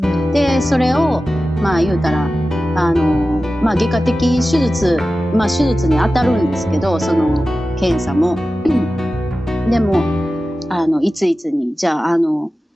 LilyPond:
<<
  \new Staff \with { instrumentName = "Nylon-string guitar" } { \time 4/4 \key e \minor \tempo 4 = 97 << { <d' g' b'>8. <d' g' b'>8. <d' g' b'>16 r16 <a b fis'>16 r16 <a b fis'>8. <a b fis'>8. | <d' g' b'>8 r16 <d' g' b'>8. <d' g' b'>8 <c' g' b'>16 r16 <c' g' b'>8. <c' g' b'>8. | <c' f' a'>8 r16 <c' f' a'>8. <c' f' a'>16 r16 <c' e' a'>16 r16 <c' e' a'>8 r16 <c' e' a'>8. | <b dis' fis'>8. <b dis' fis'>8. <b dis' fis'>8 <b dis' fis'>8 <b dis' fis'>8 r16 <b dis' fis'>8. |
<e b d' g'>8 r2. r8 | } \\ { e4 b,4 dis4 dis4 | e4 b,4 e4 e4 | f4 c4 fis4 fis4 | b,4 fis,4 b,4 fis,4 |
r1 | } >> }
  \new Staff \with { instrumentName = "Fingered electric bass" } { \clef bass \time 4/4 \key e \minor e,8. e,16 e,4 dis,8. dis,16 dis,8. dis,16 | e,8. e,16 b,,4 e,8. e,16 e,8. d,16 | f,8. f,16 c,4 fis,8. fis,16 fis,8. c,16 | b,,8. b,,16 fis,4 fis,8. b,,16 b,,8. dis,16 |
e,8 r2. r8 | }
>>